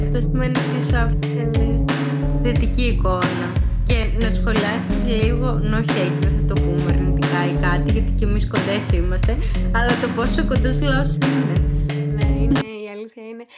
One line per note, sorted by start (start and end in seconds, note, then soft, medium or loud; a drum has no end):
0.00 0.44 D1 loud
0.00 0.54 D3 loud
0.23 2.56 E3 medium
0.55 1.21 D3 medium
0.55 snare loud
0.55 clap medium
0.55 closed hi-hat medium
0.90 1.17 F#1 medium
0.90 kick medium
1.22 1.88 D3 medium
1.22 closed hi-hat medium
1.44 1.49 G#1 soft
1.54 1.83 G#1 medium
1.54 2.56 C#4 medium
1.54 kick medium
1.54 closed hi-hat medium
1.89 2.56 D3 medium
1.89 snare loud
1.89 clap medium
1.89 closed hi-hat medium
2.22 2.50 E1 loud
2.22 2.56 D4 medium
2.56 3.10 F#1 loud
2.56 4.54 F#2 medium
2.56 kick loud
2.56 closed hi-hat medium
2.90 5.23 A#2 medium
3.22 snare loud
3.22 clap medium
3.22 closed hi-hat medium
3.56 4.52 F1 medium
3.56 kick medium
3.90 kick medium
3.90 closed hi-hat medium
4.21 5.22 F#3 medium
4.21 closed hi-hat medium
4.56 5.23 F#2 medium
4.56 snare loud
4.56 clap medium
4.56 closed hi-hat medium
4.89 5.17 D#1 medium
4.89 5.23 G#3 medium
4.89 snare soft
5.22 5.77 D1 loud
5.22 5.87 D3 loud
5.22 kick loud
5.22 closed hi-hat medium
5.56 7.89 E3 medium
5.88 6.54 D3 medium
5.88 snare loud
5.88 clap medium
5.88 closed hi-hat medium
6.22 6.50 F#1 medium
6.22 kick loud
6.22 closed hi-hat medium
6.55 7.22 D3 medium
6.55 kick medium
6.55 closed hi-hat medium
6.77 6.82 G#1 soft
6.77 snare soft
6.89 7.17 G#1 medium
6.89 7.90 C#4 medium
6.89 kick medium
7.23 7.89 D3 medium
7.23 snare loud
7.23 clap medium
7.23 closed hi-hat medium
7.56 7.83 E1 medium
7.56 7.89 D4 medium
7.89 8.44 F#1 loud
7.89 9.88 F#2 medium
7.89 kick loud
7.89 closed hi-hat medium
8.23 10.56 A#2 medium
8.55 snare loud
8.55 clap medium
8.55 closed hi-hat medium
8.90 9.86 F1 medium
8.90 kick loud
9.23 kick medium
9.23 closed hi-hat medium
9.55 10.56 F#3 medium
9.55 closed hi-hat medium
9.89 10.56 F#2 medium
9.89 snare loud
9.89 clap medium
9.89 closed hi-hat medium
10.23 10.50 D#1 medium
10.23 10.56 G#3 medium
10.23 snare soft
10.56 11.11 D1 loud
10.56 11.21 D3 loud
10.56 kick loud
10.56 closed hi-hat medium
10.89 12.61 E3 medium
11.22 11.87 D3 medium
11.22 snare loud
11.22 clap medium
11.22 closed hi-hat medium
11.56 11.83 F#1 medium
11.56 kick loud
11.89 12.55 D3 medium
11.89 closed hi-hat medium
12.11 12.15 G#1 soft
12.21 12.50 G#1 medium
12.21 12.61 C#4 medium
12.21 kick loud
12.21 closed hi-hat medium
12.56 12.61 D3 medium
12.56 snare loud
12.56 clap medium
12.56 closed hi-hat medium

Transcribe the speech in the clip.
Αυτό σημαίνει ότι σου άφησε θετική εικόνα. Και να σχολιάσεις λίγο, no hate, δεν θα το πούμε αρνητικά ή κάτι, γιατί και εμείς κοντές είμαστε, αλλά το πόσο κοντός λαός είναι. Ναι, είναι η αλήθεια είναι.